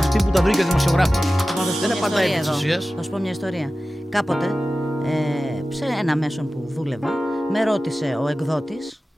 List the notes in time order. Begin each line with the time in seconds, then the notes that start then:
Already playing: C#2 C#4 F4 F#4 G#4
0.03 closed hi-hat, tambourine
0.12 tambourine
0.20 kick, closed hi-hat, tambourine
0.35 C#4 F4 F#4 A#4, kick, closed hi-hat, tambourine
0.54 snare, closed hi-hat, tambourine
0.68 C#2 C#4 F4 F#4, closed hi-hat
0.74 A#4
0.80 tambourine
0.88 closed hi-hat, tambourine
1.05 F#2, kick, closed hi-hat, tambourine
1.12 C#4 F4 F#4, tambourine
1.17 G#4
1.22 snare, closed hi-hat, tambourine
1.40 clap, closed hi-hat, tambourine
1.49 clap, tambourine
1.54 G#2 B3 D#4, crash
1.58 F#4 A#4
4.28 C#3 B3 D#4 F4
4.33 G#4 A#4
7.03 C#4 F4 G#4
7.08 A#4